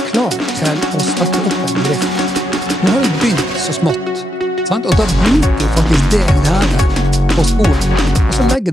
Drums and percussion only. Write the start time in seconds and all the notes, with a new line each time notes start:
0.14 snare, closed hi-hat
0.23 closed hi-hat
0.31 closed hi-hat, shaker
0.40 snare
0.48 snare, closed hi-hat
0.57 snare, shaker
0.65 snare, closed hi-hat, shaker
0.74 snare
0.82 snare, closed hi-hat
0.91 shaker
1.00 snare, closed hi-hat, shaker
1.08 snare
1.16 snare, closed hi-hat
1.25 shaker
1.33 snare, closed hi-hat, shaker
1.42 snare
1.51 snare, closed hi-hat
1.59 closed hi-hat
1.68 closed hi-hat, shaker
1.76 snare
1.84 snare, closed hi-hat
1.93 snare, shaker
2.02 snare, closed hi-hat, shaker
2.06 snare, closed hi-hat
2.10 snare, closed hi-hat
2.15 snare, closed hi-hat
2.18 snare, closed hi-hat
2.28 snare, shaker
2.36 snare, closed hi-hat, shaker
2.53 snare, closed hi-hat
2.62 closed hi-hat, shaker
2.70 snare, closed hi-hat, shaker
2.87 snare, closed hi-hat
2.95 closed hi-hat
3.04 snare, closed hi-hat, shaker
3.13 snare
3.21 snare, closed hi-hat
3.30 snare, shaker
3.38 snare, closed hi-hat, shaker
3.47 snare
4.92 kick, closed hi-hat, crash
5.00 snare, shaker
5.09 snare, closed hi-hat, shaker
5.26 snare, closed hi-hat
5.34 snare, closed hi-hat, shaker
5.43 kick, closed hi-hat, shaker
5.60 closed hi-hat
5.68 closed hi-hat
5.77 snare, closed hi-hat, shaker
5.85 snare
5.94 snare, closed hi-hat
6.02 snare, shaker
6.11 closed hi-hat, shaker
6.20 snare
6.28 kick, closed hi-hat
6.37 shaker
6.44 snare, closed hi-hat, shaker
6.53 snare
6.62 snare, closed hi-hat
6.71 snare, shaker
6.79 kick, snare, closed hi-hat, shaker
6.89 snare
6.96 snare, closed hi-hat
7.04 closed hi-hat
7.13 closed hi-hat, shaker
7.29 snare, closed hi-hat
7.39 snare, shaker
7.47 closed hi-hat, shaker
7.64 kick, closed hi-hat
7.73 snare, shaker
7.81 snare, closed hi-hat, shaker
7.99 snare, closed hi-hat
8.07 snare, closed hi-hat, shaker
8.16 kick, closed hi-hat, shaker
8.33 closed hi-hat
8.41 closed hi-hat
8.50 snare, closed hi-hat, shaker